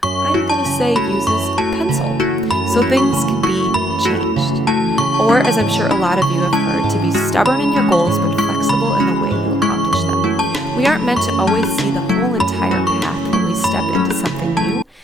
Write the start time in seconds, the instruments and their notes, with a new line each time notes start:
0.03 nylon-string guitar F#2 C#4, synth pluck F#2, ambient pad E3 A3 C#4 F#4, synth bell C#6
0.34 nylon-string guitar E3, synth pluck A3 E4 F#4
0.49 synth bell A5
0.65 synth pluck C#3, nylon-string guitar C#4
0.96 nylon-string guitar A3, synth pluck A3 E4 F#4, synth bell B5
1.27 synth pluck F#2, nylon-string guitar E3, synth bell C#6
1.58 nylon-string guitar A3, synth pluck A3 E4 F#4, synth bell A5
1.89 synth pluck C#3, nylon-string guitar E3
2.20 synth pluck A3 E4 F#4, nylon-string guitar A3
2.51 nylon-string guitar F#2 C#4, synth pluck F#2, synth bell B5
2.82 nylon-string guitar E3, synth pluck A3 E4 F#4
2.97 synth bell C#6
3.12 synth pluck C#3, nylon-string guitar C#4
3.43 nylon-string guitar A3, synth pluck A3 E4 F#4, synth bell C#6
3.74 synth pluck F#2, nylon-string guitar E3, synth bell B5
4.05 synth pluck A3 E4 F#4, nylon-string guitar A3
4.36 synth pluck C#3, nylon-string guitar E3
4.67 nylon-string guitar A3, synth pluck A3 E4 F#4, synth bell A5
4.98 nylon-string guitar C#3 C#4, synth pluck C#3, ambient pad G#3 G#4, synth bell C#6
5.29 nylon-string guitar E3, synth pluck G#3 C#4 E4
5.45 synth bell A5
5.60 synth pluck G#2, nylon-string guitar B3
5.75 nylon-string guitar C#4
5.91 nylon-string guitar G#3, synth pluck G#3 C#4 E4, synth bell B5
6.22 synth pluck C#3, nylon-string guitar E3, synth bell C#6
6.53 nylon-string guitar G#3, synth pluck G#3 C#4 E4, synth bell A5
6.84 synth pluck G#2, nylon-string guitar E3
7.14 synth pluck G#3 C#4 F#4, nylon-string guitar G#3
7.45 nylon-string guitar C#3 C#4, synth pluck C#3, synth bell B5
7.76 nylon-string guitar E3, synth pluck G#3 C#4 F#4
7.92 synth bell C#6
8.07 synth pluck G#2, nylon-string guitar C#4
8.38 nylon-string guitar G#3, synth pluck G#3 C#4 E4, synth bell C#6
8.69 synth pluck C#3, nylon-string guitar E3, synth bell B5
9.00 synth pluck G#3 C#4 F#4, nylon-string guitar G#3
9.31 synth pluck G#2, nylon-string guitar E3
9.62 nylon-string guitar G#3, synth pluck G#3 C#4 E4, synth bell C#6
9.93 nylon-string guitar F#2 C#4, synth pluck F#2, ambient pad A3 F#4, synth bell C#6
10.24 nylon-string guitar E3, synth pluck F#3 A3 E4
10.39 synth bell A5
10.55 synth pluck C#3, nylon-string guitar C#4, cross-stick, snare
10.85 synth pluck F#3 A3 E4, nylon-string guitar A3, synth bell B5, cross-stick, snare
11.16 synth pluck F#2, nylon-string guitar E3, synth bell C#6
11.47 synth pluck F#3 A3 C#4, nylon-string guitar A3, synth bell A5
11.63 cross-stick
11.78 synth pluck C#3, nylon-string guitar E3, snare
12.09 synth pluck F#3 A3 E4, nylon-string guitar A3
12.40 nylon-string guitar F#2 C#4, synth pluck F#2, ambient pad E4, synth bell B5
12.71 nylon-string guitar E3, synth pluck F#3 A3 F#4
12.87 synth bell C#6
13.02 synth pluck C#3, nylon-string guitar C#4, cross-stick, snare
13.33 synth pluck F#3 A3 E4, nylon-string guitar A3, synth bell C#6
13.64 synth pluck F#2, nylon-string guitar E3, synth bell B5
13.95 synth pluck F#3 A3 C#4, nylon-string guitar A3
14.11 cross-stick
14.26 synth pluck C#3, nylon-string guitar E3, cross-stick, snare
14.57 synth pluck F#3 A3 E4, nylon-string guitar A3, synth bell A5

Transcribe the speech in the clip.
I'm going to say uses a pencil, so things can be changed. Or, as I'm sure a lot of you have heard, to be stubborn in your goals but flexible in the way you accomplish them. We aren't meant to always see the whole entire path when we step into something new.